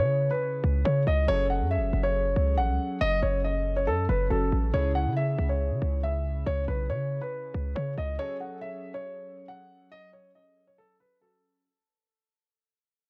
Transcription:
Already playing: C#3 C#4 E4 G#4
0.00 C#3 C#5
0.31 B4
0.64 C#2
0.85 C#3 C#5
1.07 C#2 D#5
1.27 F#1 F#3 C#4 G#4 A4 C#5
1.50 F#5
1.61 F#2
1.71 E5
1.77 F#1
1.93 F#1
2.03 C#5
2.36 C#2
2.58 A1 F#5
2.69 C#2
3.01 F#1 D#5
3.22 F#1 C#5
3.44 D#5
3.76 C#5
3.87 F#2 A4
4.09 F#1 B4
4.30 F#1 F#3 C#4 F#4 A4
4.52 A1
4.72 C#2 C#3 C#4 E4 G#4 C#5
4.95 F#5
5.06 C#3
5.17 E5
5.39 C#2
5.49 C#5
5.71 C#3
5.82 C#2
6.03 E5
6.46 C#2 C#5
6.68 B1 B4
6.90 C#3 C#5
7.22 B4
7.54 C#2
7.75 C#3 C#5
7.98 C#2 D#5
8.18 F#3 C#4 G#4 A4 C#5
8.40 F#5
8.61 E5
8.94 C#5
9.48 F#5
9.92 D#5
10.13 C#5
10.35 D#5
10.67 C#5
10.78 A4
11.00 B4
11.21 F#3 C#4 F#4 A4

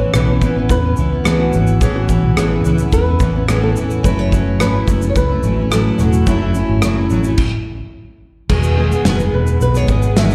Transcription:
Already playing: E3 B3 C#4 E4 C#5
0.13 B1 A2 E3 B3 C#4 E4 B4, cross-stick, shaker
0.27 B3 C#4 E4
0.41 A1 E3 B3 C#4 E4, kick, shaker
0.54 B3 C#4 E4
0.69 E2 B4, kick, shaker
0.81 B3 C#4 E4
0.96 C#2 E3 B3 C#4 E4, shaker
1.10 B3 C#4 E4
1.24 A2 E3 B3 C#4 E4 G#4, cross-stick, shaker
1.40 F#4
1.52 G#1 E3 B3 C#4 E4, shaker
1.67 shaker
1.81 A1 A2 E3 B3 C#4 E4 G#4, kick, shaker
1.96 F#4
2.08 E3 B3 C#4 E4, kick, shaker
2.23 B1
2.37 A1 A2 E3 B3 C#4 E4 G#4, cross-stick, shaker
2.50 B3 C#4 E4
2.64 C#2 E3 B3 C#4 E4, shaker
2.78 B3 C#4 E4, shaker
2.92 E2 B4, kick, shaker
3.05 B3 C#4 E4
3.19 A1 E3 B3 C#4 E4, kick, shaker
3.33 B3 C#4 E4
3.48 A2 E3 B3 C#4 E4 G#4, cross-stick, shaker
3.64 A4
3.75 E1 E3 B3 C#4 E4, shaker
3.90 shaker
4.03 F#1 F#3 A3 C#4 E4 B4, kick, shaker
4.19 C#5
4.31 F#3 A3 C#4 E4, kick, shaker
4.59 G#1 F#3 A3 C#4 E4 B4, cross-stick, shaker
4.73 A3 C#4 E4
4.86 F#1 F#3 A3 C#4 E4, kick, shaker
5.01 A3 C#4 E4, shaker
5.09 C#5
5.15 C#2 B4, kick, shaker
5.29 A3 C#4 E4
5.43 A1 F#3 A3 C#4 E4, shaker
5.57 A3 C#4 E4
5.70 F#3 A3 C#4 E4 A4, cross-stick, shaker
5.98 E1 F#3 A3 C#4 E4 F#4, cross-stick, shaker
6.13 shaker
6.26 F#1 F#3 A3 C#4 E4, kick, shaker
6.34 D#4
6.42 E4
6.54 F#3 A3 C#4 E4, shaker
6.69 G#1
6.82 F#1 F#3 A3 C#4 E4, cross-stick, shaker
6.96 A3 C#4 E4
7.10 A1 F#3 A3 C#4 E4, shaker
7.24 A3 C#4 E4, shaker
7.38 kick, crash
8.49 E1 E2 B2 D#3 G#3 B3 G#4, kick, crash
8.63 shaker
8.77 D#3 G#3 B3 G#4
8.90 D#3 G#3 B3 G#4, shaker
9.05 F#1 E2 B2 D#3 G#3 B3 G#4, snare, shaker
9.18 D#3 G#3 B3 G#4, shaker
9.33 E1 B4
9.47 shaker
9.61 B1 B4, shaker
9.74 D#3 G#3 B3 G#4 C#5, shaker
9.88 G#1 D#3 G#3 B3 G#4 D#5, kick, shaker
10.02 D#3 G#3 B3 G#4, shaker
10.17 E2 B2 D#3 G#3 B3 G#4 E5, snare, shaker
10.30 D#5, shaker

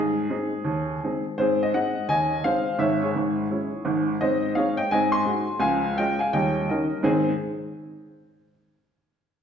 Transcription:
Already playing: G#2 G#4
0.30 G#3 C4 D#4
0.64 D#2
1.04 G#3 C4 D#4
1.38 G#2 C4 G#4 C5
1.63 D#5
1.74 G#3 C4 D#4 D#5 F#5
2.08 D#2 D#5 G#5
2.44 G#3 C4 D#4 C5 F5
2.79 G#1 G#2 C#5 E5
3.01 G#4 C#5
3.15 G#1 G#2
3.50 G#3 C#4 E4
3.85 G#1 G#2
4.21 G#2 C4 C5 D#5
4.55 G#3 C4 D#4 C#5 F5
4.77 D#5 G5
4.91 G#2 C4 D#5 G#5
5.12 G#5 C6
5.26 G#3 D#4 F#4
5.60 C#2 F3 F5 G#5
5.98 G#3 C#4 F4 D#5 G5
6.19 F5 G#5
6.33 D#2 G3 D#5 G5
6.70 D#3 C#4 D#4 A#4 D#5
7.03 G#2 D#3 C4 D#4 G#4 C5 G#5

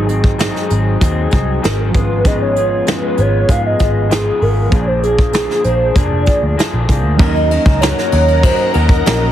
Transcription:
Already playing: G#1 F#3 C4 D#4 G#4
0.07 F#3 C4 D#4 G#4, closed hi-hat
0.24 kick
0.38 G#2 D#3 F#3 C4 D#4 G#4, snare, closed hi-hat
0.56 snare
0.68 G#1 F#3 C4 D#4 G#4, closed hi-hat
1.00 D#2 F#3 C4 D#4 G#4, kick, closed hi-hat
1.30 C2 F#3 C4 D#4 G#4, kick, closed hi-hat
1.62 G#1 G#2 D#3 F#3 C4 D#4 G#4 A#4, snare, closed hi-hat
1.90 F3 B3 F4 G#4
1.94 G#1 G#3 B3 C#4 G#4 B4, kick, closed hi-hat
2.24 G#2 C#3 G#3 B3 F4 G#4 D#5, kick, closed hi-hat
2.41 C#5
2.55 G#3 B3 F4 G#4, closed hi-hat
2.87 G#2 C#3 G#3 B3 F4 G#4 B4, snare, closed hi-hat
3.17 G#1 G#3 B3 F4 G#4 C#5, closed hi-hat
3.48 G#2 G#3 B3 F4 G#4 F5, kick, closed hi-hat
3.66 D#5
3.79 G#1 G#3 B3 F4 G#4, kick, closed hi-hat
4.10 G#2 C#3 G#3 B3 F4 G#4, snare, closed hi-hat
4.41 G#1 G#3 B3 F4 G#4 A#4, open hi-hat
4.69 A#1 A#2 D3 F3 A#3 D4, kick, closed hi-hat
4.73 A#3 D4 G#4 D5
4.87 C5
5.03 F3 A#3 D4 G#4, closed hi-hat
5.19 kick
5.33 A#2 D3 F3 A#3 D4 G#4, snare, closed hi-hat
5.51 snare
5.64 A#1 F3 A#3 D4 G#4 C5, closed hi-hat
5.95 F1 F3 A#3 D4 G#4 D5, kick, closed hi-hat
6.12 F1
6.26 F3 A#3 D4 G#4, kick, closed hi-hat
6.42 D2
6.57 A#2 D3 F3 A#3 D4 G#4, snare, closed hi-hat
6.73 A#1
6.88 C2 F3 A#3 D4 G#4, kick, closed hi-hat
7.04 D2
7.16 D#2 D#3 F#3 A#3 C#4 D#4 A#4 D#5 F#5 A#5, kick, ride
7.21 A#4
7.36 ride
7.50 C#4 D#4 A#4 D#5, ride
7.65 C#2, kick, ride
7.80 F#3 C#4 D#4 A#4 C#5, snare, ride
7.98 snare
8.12 D#2 C#4 D#4 A#4, ride
8.28 ride
8.43 D#3 F#3 C#4 D#4 A#4 C5, kick, ride
8.58 ride
8.73 D#2 D#4 A#4, ride
8.78 C#4
8.89 kick, ride
9.06 A#1 F#3 C#4 D#4 A#4, snare, ride
9.21 ride

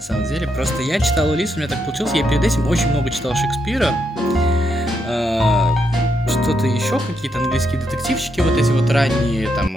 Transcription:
0.11 C2 D#5, brush sweep, kick
0.48 D#5
0.64 C3 C5, snare, hi-hat pedal
0.99 F5, kick, ride
1.16 F2, brush sweep
1.69 C2 F#5, snare, hi-hat pedal
2.04 G#3 C4 C#4 D#4 F5, snare
2.22 A#1 D#5, brush sweep, kick
2.75 F5, snare, hi-hat pedal
3.11 muted upright bass stroke, snare
3.28 C#2 G#5, brush sweep, kick
3.81 D2 G#5, snare, hi-hat pedal
4.16 G3 A#3 C#4 F4, snare
4.34 D#2 F5, brush sweep, kick
4.70 F5
4.87 G5, snare, hi-hat pedal
5.40 A#1 A#5, brush sweep, kick
5.76 G5
5.92 F5, snare, hi-hat pedal
6.26 G3 A#3 C4 D#4 D#5
6.45 G#1, brush sweep, kick
6.82 C5
6.98 snare, hi-hat pedal
7.33 C2 C5
7.51 F1 D#5, brush sweep, kick
7.87 C5
8.04 F5, snare, hi-hat pedal
8.38 G#3 C4 C#4 F4 D#5, kick, ride
8.56 A#1, brush sweep
9.09 C#2 C#5, snare, hi-hat pedal
9.45 C5, snare
9.61 D#2, high tom

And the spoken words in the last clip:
самом деле. Просто я читал Улис, у меня так получилось. Я перед этим очень много читал Шекспира. А, Что-то еще, какие-то английские детективчики, вот эти вот ранние, там,